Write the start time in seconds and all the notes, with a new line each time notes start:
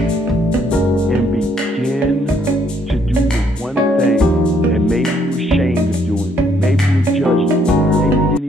Already playing: A3 D4 G4 D5
0.09 shaker
0.27 A1, muted hollow-body jazz guitar stroke
0.52 B1 B3, shaker
0.71 F#1 G#3 C#4 F#4 A#4, shaker
0.98 shaker
1.15 A#3
1.42 muted upright bass stroke, shaker
1.58 finger snap, muted hollow-body jazz guitar stroke, shaker
1.85 shaker
2.02 C#4, muted upright bass stroke
2.28 G#1 D#4, shaker
2.45 C#4, shaker
2.69 shaker
2.90 A#1, muted hollow-body jazz guitar stroke
3.14 C#4, shaker
3.31 finger snap, muted hollow-body jazz guitar stroke, shaker
3.56 shaker
3.76 G#3 C#4 D#4 F#4 C#5
3.99 shaker
4.04 C#4
4.18 D#2 F3 A#3 D#4 G4, shaker
4.46 shaker
4.64 A#3
4.89 muted upright bass stroke, shaker
5.05 finger snap, muted hollow-body jazz guitar stroke, shaker
5.32 shaker
5.51 F2 C#4
5.76 D#4, shaker
5.93 muted hollow-body jazz guitar stroke, shaker
6.17 shaker
6.38 G2 C#4
6.62 D#4, shaker
6.79 finger snap, shaker
7.04 C#4, shaker
7.24 F3 A#3 D#4 G4, muted hollow-body jazz guitar stroke
7.47 D#4, shaker
7.65 G#1 D#3 G#3 C#4 F#4 B4 A#5, shaker
7.92 shaker
8.12 B3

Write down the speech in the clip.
and begin to do the one thing that maybe you were ashamed of doing, or maybe you were judged of doing, or maybe you didn't